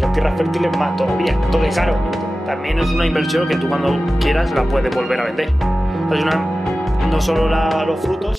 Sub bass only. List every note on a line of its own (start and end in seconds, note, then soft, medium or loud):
0.03 0.30 F#1 loud
1.29 1.66 G#1 medium
1.78 2.04 F#1 medium
2.69 2.79 F#1 loud
2.82 3.09 F1 loud
4.08 4.45 G#1 loud
4.57 4.83 F1 loud
5.48 5.58 C#2 medium
5.61 5.88 F#1 loud
6.87 7.24 G#1 medium
7.36 7.62 F#1 medium
8.27 8.35 F#1 medium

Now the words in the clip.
la tierra fértil es más todavía. Entonces, claro, también es una inversión que tú cuando quieras la puedes volver a vender. O sea, es una, no solo la- los frutos,